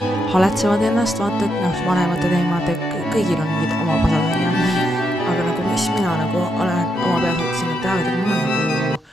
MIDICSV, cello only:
0, 0, Header, 1, 2, 480
1, 0, Start_track
1, 0, Tempo, 449438
1, 405, Time_signature, 3, 2, 24, 8
1, 1846, Tempo, 431034
1, 5206, Tempo, 437637
1, 9823, End_track
2, 0, Start_track
2, 0, Title_t, "Cello"
2, 0, Program_c, 0, 42
2, 0, Note_on_c, 0, 44, 52
2, 345, Note_off_c, 0, 44, 0
2, 404, Note_on_c, 0, 45, 46
2, 831, Note_off_c, 0, 45, 0
2, 876, Note_on_c, 0, 45, 45
2, 1307, Note_off_c, 0, 45, 0
2, 1362, Note_on_c, 0, 45, 42
2, 1787, Note_off_c, 0, 45, 0
2, 1840, Note_on_c, 0, 50, 43
2, 2271, Note_off_c, 0, 50, 0
2, 2327, Note_on_c, 0, 50, 41
2, 2753, Note_off_c, 0, 50, 0
2, 2809, Note_on_c, 0, 50, 45
2, 3233, Note_off_c, 0, 50, 0
2, 3291, Note_on_c, 0, 45, 45
2, 3713, Note_off_c, 0, 45, 0
2, 3768, Note_on_c, 0, 45, 54
2, 4188, Note_off_c, 0, 45, 0
2, 4246, Note_on_c, 0, 45, 59
2, 4667, Note_off_c, 0, 45, 0
2, 4725, Note_on_c, 0, 47, 55
2, 5151, Note_off_c, 0, 47, 0
2, 5204, Note_on_c, 0, 47, 59
2, 5630, Note_off_c, 0, 47, 0
2, 5693, Note_on_c, 0, 47, 50
2, 6119, Note_off_c, 0, 47, 0
2, 6171, Note_on_c, 0, 45, 46
2, 6603, Note_off_c, 0, 45, 0
2, 6660, Note_on_c, 0, 45, 47
2, 7090, Note_off_c, 0, 45, 0
2, 7145, Note_on_c, 0, 45, 42
2, 7573, Note_off_c, 0, 45, 0
2, 7622, Note_on_c, 0, 47, 49
2, 8049, Note_off_c, 0, 47, 0
2, 8102, Note_on_c, 0, 47, 49
2, 8528, Note_off_c, 0, 47, 0
2, 8580, Note_on_c, 0, 47, 49
2, 9001, Note_off_c, 0, 47, 0
2, 9061, Note_on_c, 0, 48, 56
2, 9477, Note_off_c, 0, 48, 0
2, 9526, Note_on_c, 0, 48, 58
2, 9823, Note_off_c, 0, 48, 0
2, 9823, End_track
0, 0, End_of_file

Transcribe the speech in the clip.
haletsevad ennast, vaata, et noh, vanemate teemad ja kõigil on mingid oma pasad, on ju mm. -hmm. aga nagu, mis mina nagu olen oma peas alati sinna teada, aga mul on nagu